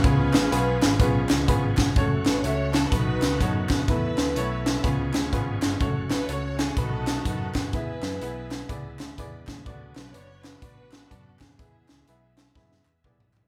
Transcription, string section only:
0.00 1.26 F4 medium
0.00 1.26 G#4 medium
0.00 1.30 B4 medium
2.25 2.42 B4 medium
2.43 2.72 C#5 loud
2.73 2.92 A4 loud
2.91 3.84 D#4 medium
2.91 3.84 F#4 medium
2.91 3.39 B4 loud
3.39 3.53 A4 medium
3.69 5.11 E4 medium
3.69 5.10 B4 loud
6.10 6.27 B4 loud
6.30 6.59 C#5 loud
6.60 6.78 G#4 medium
6.77 7.69 D#4 medium
6.77 7.69 F#4 medium
6.77 7.26 A4 loud
7.29 7.55 A4 medium
7.56 8.96 E4 medium
7.56 8.96 G#4 medium
7.56 8.97 B4 loud
9.96 10.13 B4 loud
10.13 10.44 C#5 loud
10.42 10.60 B4 loud
10.61 11.55 D4 medium
10.61 11.55 F#4 medium
10.61 11.06 B4 loud
11.09 11.40 A4 medium
11.39 12.81 B3 medium
11.39 12.81 E4 medium
11.39 12.80 G#4 medium

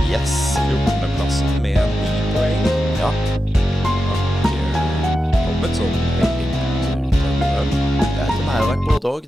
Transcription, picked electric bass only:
0.00 0.53 C#2 medium
0.56 0.85 C#2 medium
0.86 1.14 G#1 loud
1.16 1.78 C#2 medium
1.76 2.32 G#1 medium
2.36 2.64 G#1 medium
2.66 2.94 D#2 loud
2.95 3.51 G#1 medium
3.55 4.11 F#1 medium
4.14 4.42 F#1 medium
4.44 4.72 C#2 medium
4.74 5.30 D#2 medium
5.34 5.89 E1 medium
5.94 6.21 E1 medium
6.23 6.51 B1 medium
6.53 7.09 C2 medium
7.12 7.68 C#2 medium
7.72 8.00 C#2 medium
8.02 8.29 G#1 medium
8.31 8.86 F#1 medium
8.90 8.97 G#1 medium

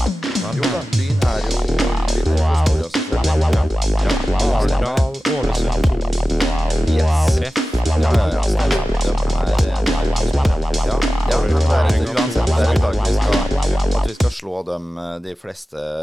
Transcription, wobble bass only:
1.22 1.65 D#1 loud
1.68 2.23 D#1 loud
2.26 2.81 D#2 loud
3.12 3.22 A#1 loud
3.24 3.67 D#2 loud
3.70 4.25 G#1 loud
4.27 4.83 F#1 loud
5.43 5.82 D#1 loud
5.84 6.27 D#1 loud
6.29 6.84 D#1 loud
6.87 7.42 D#2 loud
7.73 7.83 A#1 loud
7.85 8.29 D#2 loud
8.32 8.87 G#1 loud
8.89 9.44 D#1 loud
9.47 9.86 G#1 loud
9.87 10.31 D#1 loud
10.33 10.43 C#2 loud
10.45 10.88 D#1 loud
10.91 11.46 D#1 loud
11.49 12.04 D#2 loud
12.35 12.45 A#1 loud
12.47 12.90 D#2 loud
12.93 13.48 G#1 loud
13.51 14.06 F#1 loud

